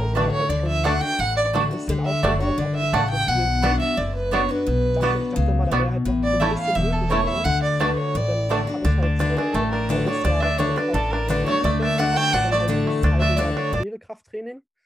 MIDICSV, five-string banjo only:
0, 0, Header, 1, 2, 480
1, 0, Start_track
1, 0, Key_signature, 2, "major"
1, 0, Tempo, 348028
1, 684, Time_signature, 4, 2, 24, 8
1, 19080, End_track
2, 0, Start_track
2, 0, Title_t, "Five-string banjo"
2, 0, Program_c, 0, 105
2, 228, Note_on_c, 0, 57, 57
2, 233, Note_on_c, 0, 62, 58
2, 237, Note_off_c, 0, 62, 0
2, 237, Note_on_c, 0, 62, 59
2, 323, Note_off_c, 0, 57, 0
2, 327, Note_off_c, 0, 62, 0
2, 1175, Note_on_c, 0, 57, 68
2, 1185, Note_on_c, 0, 62, 68
2, 1186, Note_off_c, 0, 62, 0
2, 1186, Note_on_c, 0, 62, 70
2, 1276, Note_off_c, 0, 57, 0
2, 1281, Note_off_c, 0, 62, 0
2, 2137, Note_on_c, 0, 57, 66
2, 2145, Note_on_c, 0, 62, 72
2, 2236, Note_off_c, 0, 57, 0
2, 2239, Note_off_c, 0, 62, 0
2, 3093, Note_on_c, 0, 57, 63
2, 3098, Note_on_c, 0, 62, 64
2, 3100, Note_off_c, 0, 62, 0
2, 3100, Note_on_c, 0, 62, 70
2, 3193, Note_off_c, 0, 57, 0
2, 3196, Note_off_c, 0, 62, 0
2, 4048, Note_on_c, 0, 57, 65
2, 4054, Note_on_c, 0, 62, 64
2, 4058, Note_off_c, 0, 62, 0
2, 4058, Note_on_c, 0, 62, 61
2, 4150, Note_off_c, 0, 57, 0
2, 4154, Note_off_c, 0, 62, 0
2, 5014, Note_on_c, 0, 59, 68
2, 5018, Note_off_c, 0, 59, 0
2, 5018, Note_on_c, 0, 59, 62
2, 5021, Note_on_c, 0, 62, 72
2, 5114, Note_off_c, 0, 59, 0
2, 5116, Note_off_c, 0, 62, 0
2, 5973, Note_on_c, 0, 59, 69
2, 5975, Note_off_c, 0, 59, 0
2, 5975, Note_on_c, 0, 59, 59
2, 5982, Note_on_c, 0, 62, 66
2, 6072, Note_off_c, 0, 59, 0
2, 6076, Note_off_c, 0, 62, 0
2, 6938, Note_on_c, 0, 59, 67
2, 6941, Note_off_c, 0, 59, 0
2, 6941, Note_on_c, 0, 59, 70
2, 6949, Note_on_c, 0, 62, 68
2, 7037, Note_off_c, 0, 59, 0
2, 7038, Note_off_c, 0, 62, 0
2, 7894, Note_on_c, 0, 59, 64
2, 7899, Note_off_c, 0, 59, 0
2, 7899, Note_on_c, 0, 59, 67
2, 7904, Note_on_c, 0, 62, 67
2, 7995, Note_off_c, 0, 59, 0
2, 7998, Note_off_c, 0, 62, 0
2, 8851, Note_on_c, 0, 57, 67
2, 8857, Note_on_c, 0, 61, 67
2, 8861, Note_on_c, 0, 64, 70
2, 8953, Note_off_c, 0, 57, 0
2, 8955, Note_off_c, 0, 61, 0
2, 8958, Note_off_c, 0, 64, 0
2, 9814, Note_on_c, 0, 57, 62
2, 9821, Note_on_c, 0, 61, 60
2, 9824, Note_on_c, 0, 64, 68
2, 9915, Note_off_c, 0, 57, 0
2, 9917, Note_off_c, 0, 61, 0
2, 9920, Note_off_c, 0, 64, 0
2, 10766, Note_on_c, 0, 57, 73
2, 10774, Note_on_c, 0, 62, 67
2, 10777, Note_off_c, 0, 62, 0
2, 10777, Note_on_c, 0, 62, 68
2, 10873, Note_off_c, 0, 57, 0
2, 10878, Note_off_c, 0, 62, 0
2, 11733, Note_on_c, 0, 57, 64
2, 11741, Note_on_c, 0, 62, 64
2, 11743, Note_off_c, 0, 62, 0
2, 11743, Note_on_c, 0, 62, 67
2, 11837, Note_off_c, 0, 57, 0
2, 11842, Note_off_c, 0, 62, 0
2, 12203, Note_on_c, 0, 62, 64
2, 12449, Note_off_c, 0, 62, 0
2, 12449, Note_on_c, 0, 62, 61
2, 12685, Note_off_c, 0, 62, 0
2, 12690, Note_on_c, 0, 62, 63
2, 12935, Note_off_c, 0, 62, 0
2, 12940, Note_on_c, 0, 62, 64
2, 13172, Note_on_c, 0, 57, 62
2, 13411, Note_off_c, 0, 62, 0
2, 13417, Note_on_c, 0, 62, 58
2, 13649, Note_off_c, 0, 62, 0
2, 13655, Note_on_c, 0, 62, 59
2, 13890, Note_off_c, 0, 62, 0
2, 13895, Note_on_c, 0, 62, 63
2, 14128, Note_off_c, 0, 62, 0
2, 14133, Note_on_c, 0, 62, 72
2, 14373, Note_off_c, 0, 62, 0
2, 14378, Note_on_c, 0, 62, 65
2, 14619, Note_off_c, 0, 62, 0
2, 14619, Note_on_c, 0, 62, 66
2, 14861, Note_off_c, 0, 62, 0
2, 14861, Note_on_c, 0, 62, 62
2, 15098, Note_off_c, 0, 62, 0
2, 15103, Note_off_c, 0, 57, 0
2, 15104, Note_on_c, 0, 62, 66
2, 15344, Note_off_c, 0, 62, 0
2, 15350, Note_on_c, 0, 62, 59
2, 15584, Note_off_c, 0, 62, 0
2, 15590, Note_on_c, 0, 62, 62
2, 15830, Note_on_c, 0, 57, 60
2, 16063, Note_off_c, 0, 57, 0
2, 16068, Note_on_c, 0, 57, 86
2, 16308, Note_off_c, 0, 62, 0
2, 16308, Note_on_c, 0, 62, 62
2, 16549, Note_off_c, 0, 62, 0
2, 16549, Note_on_c, 0, 62, 62
2, 16781, Note_off_c, 0, 57, 0
2, 16786, Note_on_c, 0, 57, 71
2, 17019, Note_off_c, 0, 62, 0
2, 17024, Note_on_c, 0, 62, 64
2, 17256, Note_off_c, 0, 57, 0
2, 17273, Note_on_c, 0, 57, 55
2, 17502, Note_off_c, 0, 62, 0
2, 17508, Note_on_c, 0, 62, 55
2, 17735, Note_off_c, 0, 57, 0
2, 17751, Note_on_c, 0, 57, 56
2, 17982, Note_off_c, 0, 62, 0
2, 17987, Note_on_c, 0, 62, 66
2, 18226, Note_off_c, 0, 62, 0
2, 18232, Note_on_c, 0, 62, 62
2, 18413, Note_off_c, 0, 57, 0
2, 18464, Note_off_c, 0, 62, 0
2, 18464, Note_on_c, 0, 62, 56
2, 18712, Note_off_c, 0, 62, 0
2, 18712, Note_on_c, 0, 62, 59
2, 18941, Note_off_c, 0, 62, 0
2, 18946, Note_on_c, 0, 62, 60
2, 19080, Note_off_c, 0, 62, 0
2, 19080, End_track
0, 0, End_of_file